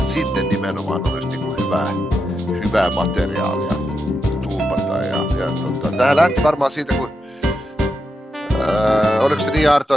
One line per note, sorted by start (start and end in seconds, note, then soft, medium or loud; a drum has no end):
0.00 0.43 C2 medium
0.00 6.33 C4 medium
0.00 0.10 C4 medium
0.00 2.09 D4 medium
0.00 0.11 D4 medium
0.00 2.09 E4 medium
0.00 0.11 G4 medium
0.00 0.16 D5 medium
0.08 low conga soft
0.17 0.34 C5 loud
0.17 closed hi-hat soft
0.17 low conga medium
0.25 shekere medium
0.34 0.45 E3 medium
0.34 0.46 C4 medium
0.34 0.46 D4 medium
0.34 0.46 G4 medium
0.34 0.68 B4 medium
0.34 closed hi-hat soft
0.34 low agogo medium
0.44 high conga medium
0.44 low conga medium
0.51 0.96 G2 medium
0.51 snare medium
0.51 closed hi-hat medium
0.51 muted conga medium
0.51 low agogo medium
0.51 shekere medium
0.70 closed hi-hat soft
0.70 low conga medium
0.78 shekere medium
0.86 0.98 E3 medium
0.86 0.98 C4 medium
0.86 0.99 D4 medium
0.86 0.99 G4 medium
0.86 closed hi-hat soft
0.86 high conga medium
0.86 low agogo medium
0.98 low conga medium
1.05 1.50 C3 medium
1.05 1.55 D5 loud
1.05 kick loud
1.05 closed hi-hat medium
1.05 muted conga medium
1.05 low conga soft
1.05 shekere loud
1.15 low conga soft
1.22 closed hi-hat soft
1.22 high conga medium
1.22 low conga medium
1.22 low agogo medium
1.22 shekere soft
1.31 shekere medium
1.40 1.51 E3 medium
1.40 1.52 C4 medium
1.40 1.52 G4 medium
1.40 closed hi-hat medium
1.40 low agogo medium
1.49 low conga medium
1.49 shekere soft
1.58 2.02 G2 medium
1.58 2.08 C5 medium
1.58 snare medium
1.58 closed hi-hat medium
1.58 muted conga medium
1.58 low conga soft
1.58 shekere medium
1.70 high conga medium
1.76 closed hi-hat medium
1.76 low conga loud
1.76 low agogo medium
1.85 low conga soft
1.85 shekere medium
1.93 2.04 E3 medium
1.93 2.04 C4 medium
1.93 2.05 D4 medium
1.93 2.06 G4 medium
1.93 closed hi-hat soft
2.03 low conga medium
2.10 2.56 F2 loud
2.10 2.22 F3 medium
2.10 3.17 A3 medium
2.10 2.22 F4 medium
2.10 3.17 F4 medium
2.10 2.23 A4 medium
2.10 muted nylon-string guitar stroke medium
2.10 kick medium
2.10 closed hi-hat medium
2.10 muted conga loud
2.10 high conga loud
2.10 low agogo medium
2.10 shekere loud
2.20 low conga soft
2.29 closed hi-hat soft
2.29 low conga medium
2.38 shekere medium
2.46 2.57 F3 medium
2.46 2.58 C4 medium
2.46 2.58 F4 medium
2.46 2.59 A4 medium
2.46 snare soft
2.46 closed hi-hat medium
2.46 low agogo medium
2.55 low conga medium
2.63 3.09 C2 medium
2.63 snare medium
2.63 closed hi-hat medium
2.63 muted conga loud
2.63 low agogo medium
2.63 shekere loud
2.82 3.32 D5 loud
2.82 closed hi-hat medium
2.82 low conga medium
2.92 shekere medium
2.99 3.11 F3 medium
2.99 3.11 C4 medium
2.99 3.11 F4 medium
2.99 3.12 A4 medium
2.99 closed hi-hat soft
2.99 high conga loud
2.99 low agogo medium
3.08 low conga medium
3.17 3.62 G2 medium
3.17 3.28 G3 medium
3.17 3.28 C4 medium
3.17 3.29 D4 medium
3.17 6.34 D4 medium
3.17 4.24 G4 medium
3.17 3.29 G4 medium
3.17 kick loud
3.17 closed hi-hat medium
3.17 muted conga medium
3.17 low conga soft
3.17 shekere loud
3.27 low conga soft
3.27 shekere soft
3.35 3.85 C5 medium
3.35 closed hi-hat soft
3.35 high conga medium
3.35 low conga medium
3.35 low agogo medium
3.35 shekere soft
3.44 shekere medium
3.52 3.63 G3 medium
3.52 3.64 C4 medium
3.52 3.65 D4 medium
3.52 3.65 G4 medium
3.52 closed hi-hat soft
3.52 low agogo medium
3.61 low conga medium
3.61 shekere soft
3.70 4.15 D2 loud
3.70 snare medium
3.70 closed hi-hat medium
3.70 muted conga medium
3.70 low conga soft
3.70 shekere medium
3.79 high conga medium
3.88 closed hi-hat medium
3.88 low conga medium
3.88 low agogo medium
3.98 low conga soft
3.98 shekere medium
4.06 4.17 G3 medium
4.06 4.18 C4 medium
4.06 4.18 D4 medium
4.06 4.19 G4 medium
4.06 closed hi-hat soft
4.15 low conga medium
4.23 4.69 C2 medium
4.23 4.35 E3 medium
4.23 4.35 D4 medium
4.23 6.35 E4 medium
4.23 4.36 G4 loud
4.23 muted nylon-string guitar stroke medium
4.23 kick medium
4.23 closed hi-hat medium
4.23 muted conga loud
4.23 high conga loud
4.23 low agogo medium
4.23 shekere loud
4.33 low conga soft
4.41 closed hi-hat medium
4.41 low conga loud
4.50 shekere medium
4.59 4.71 E3 medium
4.59 4.71 C4 medium
4.59 4.71 D4 medium
4.59 5.09 E5 loud
4.59 muted nylon-string guitar stroke medium
4.59 closed hi-hat medium
4.59 low agogo medium
4.69 low conga medium
4.77 5.22 G2 medium
4.77 snare medium
4.77 closed hi-hat medium
4.77 muted conga medium
4.77 low agogo medium
4.77 shekere medium
4.95 closed hi-hat medium
4.95 low conga loud
5.03 shekere medium
5.12 5.23 E3 medium
5.12 5.24 C4 medium
5.12 5.25 D4 medium
5.12 5.25 G4 medium
5.12 5.63 D5 loud
5.12 closed hi-hat medium
5.12 high conga loud
5.12 low agogo medium
5.21 low conga medium
5.29 5.75 C3 loud
5.29 kick medium
5.29 closed hi-hat medium
5.29 muted conga medium
5.29 low conga soft
5.29 shekere medium
5.38 shekere soft
5.48 closed hi-hat soft
5.48 high conga medium
5.48 low conga medium
5.48 low agogo medium
5.48 shekere soft
5.56 shekere medium
5.66 5.77 E3 medium
5.66 5.77 C4 medium
5.66 5.78 D4 medium
5.66 5.78 G4 medium
5.66 closed hi-hat medium
5.66 low agogo medium
5.74 low conga medium
5.74 shekere soft
5.83 6.29 G2 medium
5.83 snare medium
5.83 closed hi-hat medium
5.83 muted conga medium
5.83 low conga soft
5.83 shekere medium
5.93 6.02 D#5 medium
5.93 high conga medium
6.01 6.11 E5 medium
6.01 closed hi-hat medium
6.01 low conga medium
6.01 low agogo medium
6.10 6.20 D5 loud
6.10 low conga soft
6.10 shekere medium
6.18 6.30 E3 medium
6.18 6.30 C4 medium
6.18 6.31 D4 medium
6.18 6.31 G4 medium
6.18 6.29 C5 medium
6.18 closed hi-hat soft
6.29 6.37 B4 medium
6.29 low conga medium
6.36 6.44 F2 medium
6.36 7.42 A3 medium
6.36 6.43 A3 medium
6.36 8.47 C4 medium
6.36 6.43 C4 loud
6.36 7.42 F4 medium
6.36 6.43 F4 loud
6.36 6.43 A4 medium
6.36 6.43 C5 medium
6.36 6.43 F5 medium
6.36 kick medium
6.36 snare medium
6.36 low conga loud
6.36 low agogo loud
6.36 shekere loud
6.90 6.97 F2 loud
6.90 6.96 A3 loud
6.90 6.96 C4 loud
6.90 6.96 F4 loud
6.90 6.96 A4 loud
6.90 6.96 C5 loud
6.90 6.96 F5 medium
6.90 kick medium
6.90 snare medium
6.90 low conga medium
6.90 low agogo loud
6.90 shekere loud
7.43 7.51 G1 medium
7.43 7.49 G3 loud
7.43 7.49 C4 loud
7.43 7.49 D4 loud
7.43 8.50 D4 medium
7.43 7.49 G4 loud
7.43 8.50 G4 medium
7.43 7.49 C5 medium
7.43 7.49 D5 loud
7.43 kick medium
7.43 snare medium
7.43 low conga medium
7.43 low agogo loud
7.43 shekere loud
7.79 7.86 G1 loud
7.79 7.85 G3 loud
7.79 7.85 C4 loud
7.79 7.85 D4 loud
7.79 7.85 G4 loud
7.79 7.85 C5 medium
7.79 7.85 D5 loud
7.79 kick medium
7.79 snare medium
7.79 low conga medium
7.79 low agogo loud
7.79 shekere medium
8.34 8.52 D4 medium
8.50 8.94 C2 medium
8.50 8.61 E3 medium
8.50 8.61 C4 medium
8.50 9.72 C4 medium
8.50 9.72 D4 medium
8.50 8.62 D4 medium
8.50 8.67 E4 medium
8.50 9.72 E4 medium
8.50 8.62 G4 medium
8.50 8.62 D5 medium
8.50 kick medium
8.50 closed hi-hat medium
8.50 muted conga medium
8.50 low agogo medium
8.50 shekere loud
8.60 low conga medium
8.67 8.76 G4 medium
8.67 8.80 D5 medium
8.67 closed hi-hat soft
8.67 high conga medium
8.67 low conga soft
8.76 shekere medium
8.85 8.96 E3 medium
8.85 8.97 C4 medium
8.85 8.97 D4 medium
8.85 9.03 G4 medium
8.85 8.98 G4 medium
8.85 closed hi-hat soft
8.85 low agogo medium
8.85 shekere soft
8.94 muted conga medium
8.94 low conga medium
8.94 shekere soft
9.02 9.48 G2 medium
9.02 9.19 A4 loud
9.02 9.15 E5 medium
9.02 snare medium
9.02 closed hi-hat medium
9.02 low agogo medium
9.02 shekere medium
9.11 high conga medium
9.11 shekere soft
9.20 9.40 B4 loud
9.20 9.33 D5 medium
9.20 closed hi-hat soft
9.29 low conga medium
9.29 shekere medium
9.37 9.49 E3 medium
9.37 9.50 C4 medium
9.37 9.50 D4 medium
9.37 9.51 G4 medium
9.37 9.59 A4 medium
9.37 9.50 E5 medium
9.37 closed hi-hat soft
9.37 muted conga medium
9.37 low agogo medium
9.56 9.72 C2 medium
9.56 9.72 G4 medium
9.56 9.68 D5 medium
9.56 kick medium
9.56 closed hi-hat medium
9.56 high conga medium
9.56 shekere loud
9.65 low conga medium